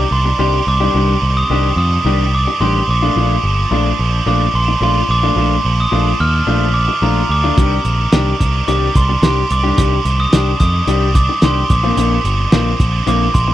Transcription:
Already playing: distorted electric guitar C3 D#3 G3 D4, glockenspiel D6
0.11 picked electric bass C2, distorted electric guitar D4, glockenspiel C6
0.25 muted clean electric guitar stroke
0.39 picked electric bass C2, clean electric guitar D#3 G3 D4 G4, distorted electric guitar G4, glockenspiel C6
0.67 picked electric bass C2, distorted electric guitar D4, glockenspiel D6
0.80 clean electric guitar D#3 G3 D4 G4
0.94 picked electric bass C2, distorted electric guitar C3, clean electric guitar D#3 G3 D4 G4
1.22 picked electric bass C2, distorted electric guitar D#3
1.37 glockenspiel D#6
1.50 picked electric bass C2, clean electric guitar D#3 G3 D4 G4, distorted electric guitar D4
1.76 picked electric bass F2, distorted electric guitar D#3, glockenspiel D#6
2.05 picked electric bass C2, clean electric guitar D#3 G3 D4 G4, distorted electric guitar G3
2.34 distorted electric guitar D4, glockenspiel D6
2.47 muted clean electric guitar stroke
2.60 picked electric bass A1, clean electric guitar D#3 G3 D4 G4, distorted electric guitar G4, glockenspiel C6
2.88 picked electric bass A#1, distorted electric guitar A#2, glockenspiel D6
3.02 clean electric guitar F3 A3 D4 F4
3.16 picked electric bass A#1, distorted electric guitar A#2, clean electric guitar F3 A3 D4 F4
3.43 picked electric bass G1, distorted electric guitar F3
3.71 picked electric bass A#1, clean electric guitar F3 A3 D4 F4, distorted electric guitar D4
3.99 picked electric bass A#1, distorted electric guitar F3
4.26 picked electric bass A#1, clean electric guitar F3 A3 D4 F4, distorted electric guitar A3, glockenspiel D6
4.54 picked electric bass A#1, distorted electric guitar D4, glockenspiel C6
4.68 muted clean electric guitar stroke
4.81 picked electric bass A#1, clean electric guitar F3 A3 D4 F4, distorted electric guitar F4, glockenspiel C6
5.09 picked electric bass A#1, distorted electric guitar D4, glockenspiel D6
5.23 clean electric guitar F3 A3 D4 F4
5.36 picked electric bass A#1, distorted electric guitar A#2, clean electric guitar F3 A3 D4 F4
5.65 picked electric bass A#1, distorted electric guitar F3
5.80 glockenspiel D#6
5.92 picked electric bass A#1, clean electric guitar F3 A3 D4 F4, distorted electric guitar D4
6.20 picked electric bass D#2, distorted electric guitar F3, glockenspiel F6
6.47 picked electric bass A#1, clean electric guitar F3 A3 D4 F4, distorted electric guitar A3
6.74 distorted electric guitar D4, glockenspiel D6
6.88 muted clean electric guitar stroke
7.02 picked electric bass A#1, clean electric guitar F3 A3 D4 F4, distorted electric guitar F4, glockenspiel A#5
7.29 picked electric bass D2, distorted electric guitar D4, glockenspiel D6
7.44 clean electric guitar F3 A3 D4 F4
7.57 picked electric bass C2, distorted electric guitar C3, clean electric guitar D#3 G3 D4 G4, kick, closed hi-hat
7.85 picked electric bass A#1, distorted electric guitar D#3, closed hi-hat
8.12 picked electric bass C2, clean electric guitar D#3 G3 D4 G4, distorted electric guitar D4, snare, closed hi-hat
8.40 picked electric bass C2, distorted electric guitar D#3, kick, closed hi-hat
8.68 picked electric bass C2, clean electric guitar D#3 G3 D4 G4, distorted electric guitar G3, glockenspiel D6, closed hi-hat
8.95 picked electric bass C2, distorted electric guitar D4, glockenspiel C6, kick, closed hi-hat
9.09 muted clean electric guitar stroke
9.22 picked electric bass C2, clean electric guitar D#3 G3 D4 G4, distorted electric guitar G4, glockenspiel C6, snare, closed hi-hat
9.50 picked electric bass C2, distorted electric guitar D4, glockenspiel D6, closed hi-hat
9.63 clean electric guitar D#3 G3 D4 G4
9.77 picked electric bass C2, distorted electric guitar C3, clean electric guitar D#3 G3 D4 G4, kick, closed hi-hat
10.05 picked electric bass C2, distorted electric guitar D#3, closed hi-hat
10.20 glockenspiel D#6
10.33 picked electric bass C2, clean electric guitar D#3 G3 D4 G4, distorted electric guitar D4, snare, closed hi-hat
10.60 picked electric bass F2, distorted electric guitar D#3, glockenspiel D#6, kick, closed hi-hat
10.87 picked electric bass C2, clean electric guitar D#3 G3 D4 G4, distorted electric guitar G3, closed hi-hat
11.15 distorted electric guitar D4, glockenspiel D6, kick, closed hi-hat
11.29 muted clean electric guitar stroke
11.42 picked electric bass C2, clean electric guitar D#3 G3 D4 G4, distorted electric guitar G4, glockenspiel C6, snare, closed hi-hat
11.70 picked electric bass A#1, distorted electric guitar A#2, glockenspiel D6, kick, closed hi-hat
11.84 clean electric guitar D3 A#3 C4 F4
11.97 picked electric bass A#1, distorted electric guitar A#2, clean electric guitar D3 A#3 C4 F4, closed hi-hat
12.24 picked electric bass G1, distorted electric guitar D3, closed hi-hat
12.52 picked electric bass A#1, clean electric guitar D3 A#3 C4 F4, distorted electric guitar C4, snare, closed hi-hat
12.80 picked electric bass A#1, distorted electric guitar D3, kick, closed hi-hat
13.07 picked electric bass A#1, clean electric guitar D3 A#3 C4 F4, distorted electric guitar A#3, glockenspiel D6, closed hi-hat
13.34 picked electric bass A#1, distorted electric guitar C4, glockenspiel C6, kick, closed hi-hat
13.48 muted clean electric guitar stroke

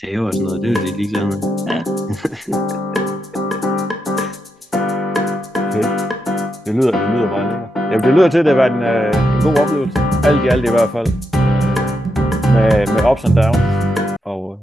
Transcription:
0.32 grand piano D3 G3 C4 G4, shaker
0.48 shaker
0.75 grand piano D3 G3 C4 G4, cross-stick, shaker
0.87 shaker
1.03 shaker
1.15 grand piano D3 G3 C4 G4, cross-stick, shaker
1.31 shaker
1.42 grand piano D3 G3 C4 G4, shaker
1.58 shaker
1.70 cross-stick
1.85 grand piano D3 G3 C4 G4, shaker
1.97 shaker
2.13 shaker
2.25 shaker
2.41 shaker
2.52 grand piano D3 G3 C4 G4, shaker
2.69 shaker
2.95 grand piano D3 G3 C4 G4, cross-stick, shaker
3.07 shaker
3.24 shaker
3.35 grand piano D3 G3 C4 G4, shaker
3.51 cross-stick, shaker
3.62 grand piano D3 G3 C4 G4, shaker
3.78 shaker
3.90 cross-stick
4.06 grand piano D3 G3 C4 G4, shaker
4.17 cross-stick, shaker
4.33 shaker
4.45 shaker
4.61 shaker
4.73 grand piano D3 G3 B3 F4, shaker
4.89 shaker
5.15 grand piano D3 G3 B3 F4, cross-stick, shaker
5.27 shaker
5.44 shaker
5.55 grand piano D3 G3 B3 F4, cross-stick, shaker
5.71 shaker
5.82 grand piano D3 G3 B3 F4, shaker
5.98 shaker
6.11 cross-stick
6.26 grand piano D3 G3 B3 F4, shaker
6.38 shaker
6.53 shaker
6.65 shaker
6.82 shaker
6.93 grand piano D3 G3 B3 F4
7.36 grand piano D3 G3 B3 F4
7.75 grand piano D3 G3 B3 F4
8.03 grand piano D3 G3 B3 F4
8.46 grand piano D3 G3 B3 F4
8.85 grand piano D3 G3 B3 F4
9.13 double bass C2, grand piano D3 G3 C4 G4, kick, low conga, shaker
9.41 high conga, shaker
9.56 grand piano D3 G3 C4 G4, cross-stick, shaker
9.67 shaker
9.85 high conga
9.95 grand piano D3 G3 C4 G4, kick, cross-stick, low conga, shaker
10.12 double bass D2, high conga, shaker
10.23 grand piano D3 G3 C4 G4, low conga, shaker
10.50 kick, cross-stick, high conga, shaker
10.66 grand piano D3 G3 C4 G4, shaker
10.78 shaker
11.06 kick, high conga, shaker
11.22 shaker
11.33 double bass C2, grand piano D3 G3 C4 G4, kick, low conga, shaker
11.61 high conga, shaker
11.76 grand piano D3 G3 C4 G4, cross-stick, shaker
11.87 shaker
12.05 high conga
12.16 double bass D2, grand piano D3 G3 C4 G4, kick, low conga, shaker
12.32 cross-stick, high conga, shaker
12.43 double bass C2, grand piano D3 G3 C4 G4, low conga, shaker
12.70 kick, cross-stick, high conga, shaker
12.86 grand piano D3 G3 C4 G4, shaker
12.98 kick, cross-stick, shaker
13.26 double bass F1, high conga, shaker
13.42 shaker
13.53 double bass G1, grand piano D3 G3 B3 F4, kick, low conga, shaker
13.81 high conga, shaker
13.96 grand piano D3 G3 B3 F4, cross-stick, shaker
14.08 shaker

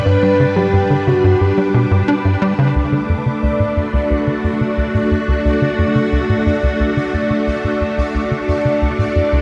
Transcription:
Already playing: synth drone G2, string machine G3 D4 B4
0.05 analog synth bass G2, soft synth lead B4
0.23 analog synth bass G3
0.40 analog synth bass C#3
0.56 analog synth bass F#3, soft synth lead G4
0.73 analog synth bass G2
0.90 analog synth bass D3
1.07 analog synth bass C#3, soft synth lead F#4
1.24 analog synth bass G2
1.40 analog synth bass G2, soft synth lead G4
1.58 analog synth bass G3
1.74 analog synth bass B2
1.91 analog synth bass G2
2.08 analog synth bass D4
2.25 analog synth bass G2
2.42 analog synth bass G3
2.59 analog synth bass C#3
2.75 analog synth bass D2, string machine A3, synth texture D5
2.92 analog synth bass D3
3.09 analog synth bass F#2
3.26 analog synth bass C#3
3.43 analog synth bass D2
3.60 analog synth bass A2, string machine F#4
3.77 analog synth bass F#2
3.93 analog synth bass D2
4.10 analog synth bass D2
4.27 analog synth bass D3
4.44 analog synth bass F#2
4.61 analog synth bass C#3
4.77 analog synth bass D2
4.94 analog synth bass A2
5.11 analog synth bass F#2
5.28 analog synth bass D2
5.45 analog synth bass D2
5.62 analog synth bass D3
5.78 analog synth bass F#2
5.95 analog synth bass C#3
6.12 analog synth bass D2
6.29 analog synth bass A2
6.46 analog synth bass F#2
6.63 analog synth bass D2
6.80 analog synth bass D2
6.97 analog synth bass D3
7.14 analog synth bass F#2
7.30 analog synth bass C#3
7.47 analog synth bass D2
7.64 analog synth bass A2
7.81 analog synth bass F#2
7.98 analog synth bass D2
8.14 analog synth bass D2
8.31 analog synth bass D3
8.48 analog synth bass F#2
8.65 analog synth bass C#3
8.82 analog synth bass D2
8.99 analog synth bass A2
9.14 analog synth bass F#2, string machine E4
9.32 analog synth bass D2

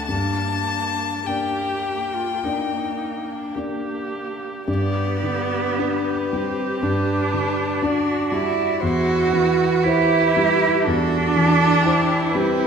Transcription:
Already playing: grand piano D2 A3 D4 D5
0.06 grand piano G2, viola D4, violin A5
0.11 cello A#3
1.27 grand piano A#3 D4 D5, cello A#3, viola G4, violin G5
2.15 viola F4
2.44 grand piano A#3 D4 D5, viola D#4
3.29 viola D4
3.55 grand piano A#3 D4 D5, viola G4
4.66 grand piano G2, cello B3, viola G4, violin D5
5.22 grand piano D3, viola G4
5.78 grand piano D4 D5, violin B4
6.32 grand piano G3, cello C4
6.83 grand piano G2, cello D4, violin B4
7.34 grand piano D3
7.82 grand piano D4 D5, viola F#4, violin D5
8.30 grand piano G3, cello E4, violin D5
8.81 grand piano E2, viola E4, cello F#4, violin C5
9.31 grand piano E3, violin B4
9.83 cello E4, grand piano E4 C5, viola G4
10.37 grand piano G3
10.82 cello D4, viola F#4, violin A4
10.87 grand piano E2
11.36 grand piano E3
11.82 viola E4, grand piano E4 C5, violin G4
12.29 violin B4
12.35 grand piano G3, cello C4

